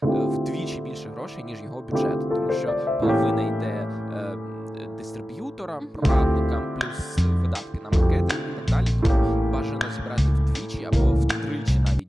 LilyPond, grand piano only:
\new Staff \with { instrumentName = "Grand piano" } { \time 4/4 \key d \minor \tempo 4 = 80 << { r2. <f' a'>16 <a' c''>16 d''16 <c'' e''>16~ | <c'' e''>16 r2. r8. | r1 | r1 | } \\ { <d a c' e' f' g'>2~ <d a c' e' f' g'>8 <d a c' e' f' g'>4. | <a, e bes cis' g'>1 | <d a c' e' f' g'>2~ <d a c' e' f' g'>8 <d a c' e' f' fis' g'>4. | <a, e bes cis' g'>2~ <a, e bes cis' g'>8 <a, e bes cis' bes'>4. | } >> }